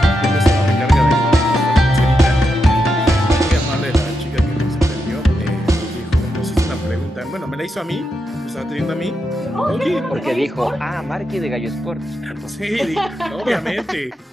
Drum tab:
CC |----------------|----------------|x---------------|----------------|
SD |----o-------o---|----o-------o-oo|----o-------o---|----o-------o---|
FT |o-o-o-o-o-o-o-o-|o-o-o-o-o-o-o---|o-o-----o-o-----|o-o-----o-o-----|
BD |o---o---o---o---|o---o---o---o---|o---o---o---o---|o---o---o---o---|

CC |----------------|----------------|----------------|----------------|
SD |----------------|----------------|----------------|----------------|
FT |----------------|----------------|----------------|----------------|
BD |----------------|----------------|----------------|----------------|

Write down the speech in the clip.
fuimos a la recarga de nuestra pulserita y muy amable la chica que nos atendió eh, nos dijo, nos hizo una pregunta, bueno, me la hizo a mí, me estaba atendiendo a mí. Oye, Porque dijo, ah, Marky de Gallo Sports. Entonces, sí, di- obviamente.